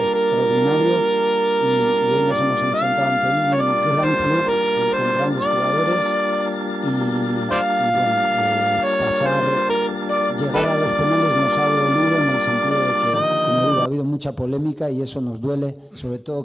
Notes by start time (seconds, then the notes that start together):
Already playing: G3 A#3 D4 F4 A#4 A5
0.14 A#4
2.31 D5
2.71 G3 A#3 D4 F4 A5
2.75 F5
3.53 C#5
3.61 D5
4.04 C5
4.48 A#4
4.93 C5
5.37 D5
7.52 C5 D5 F5
7.94 G3 A#3 D4 F4 A5
8.84 C#5
9.26 C5
9.70 A#4
10.11 D5
10.55 A4 B4 D5
12.71 D5
13.12 D3 D#3 F3 A#3 G4 D#5
13.70 D5